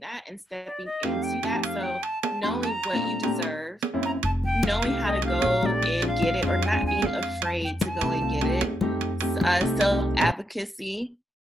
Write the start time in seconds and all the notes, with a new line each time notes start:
0.65 D5
0.85 D#5
1.03 F2 A3 C4 D#4 G4 F5, high timbale
1.23 G5
1.43 F2 A3 C4 D#4 G4 A5, high timbale, low timbale
1.53 F2 A3 C4 D#4 G4
1.63 F5, high timbale
1.83 G5
2.03 A5, high timbale
2.23 A5, high timbale, low timbale
2.43 F2 A3 C4 D#4 G4 C6
2.63 A#5, high timbale
2.83 high timbale
2.93 A#2 A3 C4 D4 F4
3.04 low timbale
3.23 A#2 A3 C4 D4 G4, high timbale
3.42 high timbale
3.83 high timbale, low timbale
3.93 F#2 A#3 C4 C#4 E4
4.03 A#5, high timbale
4.23 F1 A5, high conga, high timbale
4.43 G5, high conga
4.63 F5, high conga, high timbale, low timbale
4.82 C2 A3 C4 D#4 G4, high timbale
5.03 A3 C4 D#4 A4 D#5, high conga
5.22 A3 C4 D#4 G4 F5, high conga, high timbale
5.42 A#1, high conga, high timbale, low timbale
5.62 A3 C4 D#4 G4 D5, high conga
5.83 high conga, high timbale
6.02 G#3 C4 D4 F4, high conga, high timbale
6.07 F5
6.22 high conga, low timbale
6.42 F2 G#3 C4 D4 F4 F5, high conga, high timbale
6.62 G#5, high conga, high timbale
6.72 G#3 C4 D4 F4
6.82 D#2, high conga
6.87 G#5
7.02 F2 F5, high conga, high timbale, low timbale
7.23 high timbale
7.42 A5, high conga, high timbale
7.62 G5, high conga
7.81 high conga, high timbale, low timbale
7.85 A5
8.01 C2 A3 C4 D#4 G4, high timbale
8.21 A3 C4 D#4 F4, high conga
8.41 A3 C4 D#4 G4, high conga, high timbale
8.61 F2, high conga, high timbale, low timbale
8.81 A3 C4 D#4 G4, high conga
9.01 high conga, high timbale
9.21 A3 C4 D#4 G4, high conga, high timbale
9.41 high conga, low timbale
9.61 C2 A3 C4 D#4 G4, high conga, high timbale
9.81 high conga, high timbale
9.90 A3 C4 D#4 G4
10.01 high conga
10.20 A#1, high conga, high timbale, low timbale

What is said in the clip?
that and stepping into that. So knowing what you deserve, knowing how to go and get it or not being afraid to go and get it, uh, self advocacy,